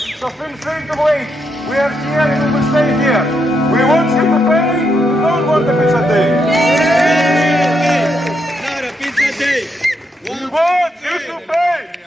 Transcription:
0.11 4.85 D3 medium
0.54 4.83 A3 medium
0.69 4.85 C4 medium
0.87 9.56 F#5 medium
1.00 6.10 E4 medium
2.23 6.71 B4 medium
4.84 9.56 E3 medium
4.84 5.65 G4 medium
5.11 9.56 B3 medium
5.46 9.58 D4 medium
5.63 6.05 B4 medium
5.97 9.55 G4 medium
6.03 6.43 D5 medium
6.41 7.20 E5 medium
7.19 7.30 C#5 medium
7.30 9.17 D5 medium

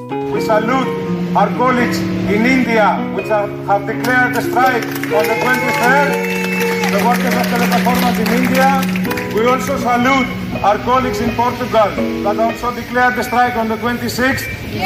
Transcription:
0.00 0.12 B2 medium
0.00 0.32 B3 soft
0.00 0.32 D#4 soft
0.00 0.11 B4 medium
0.11 0.34 C#3 medium
0.11 0.35 G#4 medium
0.34 1.06 D#3 medium
0.34 1.77 F#3 soft
0.34 1.75 C#4 soft
0.34 1.75 F4 soft
0.34 0.83 A#4 medium
0.84 1.78 A#4 medium
1.06 1.54 F3 medium
1.55 1.77 D#3 medium
1.78 2.48 D3 medium
1.78 3.21 F#3 medium
1.78 2.26 E4 medium
2.28 3.18 E4 soft
2.49 3.17 D3 medium
2.98 3.20 B3 medium
3.19 3.92 C#3 medium
3.19 6.08 C#4 soft
3.19 4.43 F4 soft
3.19 4.63 D#5 loud
3.23 5.11 G#4 soft
3.93 4.63 C#3 medium
4.44 5.14 F4 soft
4.63 5.35 C#3 medium
4.63 5.84 C#5 medium
5.11 5.36 A#4 medium
5.15 6.07 F4 soft
5.36 5.86 D#3 medium
5.36 5.84 B4 medium
5.85 6.09 F3 medium
5.85 6.09 G#4 medium
6.08 6.81 F#3 medium
6.08 7.32 F#4 medium
6.08 6.58 A#4 medium
6.60 8.31 A#4 medium
6.81 7.56 F#3 medium
7.33 9.03 F#4 soft
7.56 8.30 F#3 medium
8.07 9.03 D#5 soft
8.31 9.05 F#3 medium
9.05 9.77 B2 medium
9.05 11.97 F#3 soft
9.05 11.94 D#4 soft
9.05 11.02 G#4 soft
9.05 9.80 B4 medium
9.78 10.51 B2 medium
9.78 10.54 C#5 medium
10.52 11.24 B2 medium
10.52 11.26 D#5 medium
11.03 11.94 G#4 soft
11.25 11.94 B2 medium
11.25 11.98 D#5 medium
11.97 12.69 A#3 medium
11.97 12.70 E4 soft
11.97 12.70 G#4 soft
11.97 12.47 C#5 medium
12.49 12.70 D#5 medium

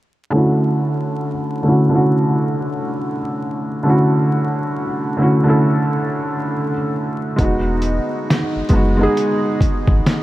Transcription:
0.31 1.28 D3 medium
0.31 1.29 A3 medium
0.31 1.30 C#4 medium
0.35 1.31 E4 medium
0.35 1.32 F#4 medium
1.63 1.84 D3 medium
1.63 1.85 A3 medium
1.63 1.86 C#4 medium
1.67 1.87 E4 medium
1.67 1.87 F#4 medium
1.89 3.16 D3 medium
1.89 3.17 A3 medium
1.89 3.18 C#4 medium
1.94 3.18 E4 medium
1.94 3.19 F#4 medium
3.83 4.81 D3 medium
3.83 4.82 A3 medium
3.83 4.83 C#4 medium
3.88 4.83 E4 medium
3.88 4.84 F#4 medium
5.17 5.38 D3 medium
5.17 5.38 A3 medium
5.17 5.39 C#4 medium
5.21 5.40 E4 medium
5.21 5.41 F#4 medium
5.44 6.70 D3 medium
5.44 6.71 A3 medium
5.44 6.71 C#4 medium
5.48 6.72 E4 medium
5.48 6.73 A4 medium
7.36 7.99 E1 loud
7.36 8.34 G#3 medium
7.36 8.35 B3 medium
7.36 kick loud
7.36 closed hi-hat medium
7.40 8.36 D#4 medium
7.40 8.37 F#4 medium
7.82 closed hi-hat medium
8.30 snare medium
8.30 closed hi-hat medium
8.56 8.62 F#1 soft
8.69 9.08 F#1 medium
8.69 8.90 G#3 medium
8.69 8.91 B3 medium
8.69 kick medium
8.69 closed hi-hat medium
8.73 8.92 D#4 medium
8.73 8.93 F#4 medium
8.97 10.23 G#3 medium
8.97 10.23 B3 medium
9.01 10.23 D#4 medium
9.01 10.23 G#4 medium
9.17 closed hi-hat medium
9.61 kick loud
9.61 closed hi-hat medium
9.87 10.01 G#1 medium
9.87 kick medium
10.06 snare loud
10.06 closed hi-hat medium

